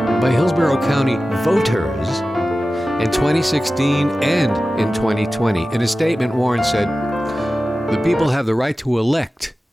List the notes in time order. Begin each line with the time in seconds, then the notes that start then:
Already playing: D2 A3 A#3 C4 D4 A4 D5 F5 A5 D6 F6
0.00 A2
0.07 G2 F4
0.22 A#4
0.34 D5
0.47 G5
0.58 C4 A#5
0.73 D6
0.82 A2 C#4
0.96 A4
1.07 C#5
1.21 E5
1.31 A3 A5
1.45 C#6
1.56 G2 A4
1.71 A4
1.84 C#5
1.98 E5
2.08 E4 A5
2.24 C#6
2.35 F2 F4
2.51 A4
2.63 D5
2.76 F5
2.87 D4 A5
3.02 D6
3.13 F#2 F#4
3.28 C5
3.42 D5
3.55 A5
3.65 C4 C6
3.81 D6
3.92 G2 D4
4.06 A#4
4.19 C4 D5
4.36 G5
4.49 A#3 A#5
4.65 D6
4.77 A2 A3
4.95 A4
5.11 D5
5.27 F5
5.42 A5
5.57 D6
5.72 A2
5.87 A4
6.03 C#5
6.17 E5
6.32 A5
6.47 C#6
6.58 D2 F5
6.74 A3
6.88 D4
7.01 F4
7.12 D4 C5
7.27 A3
7.38 A2 D5
7.52 D4
7.65 F4
7.78 D4
7.88 A3 A4
8.02 A2
8.13 D2 A#4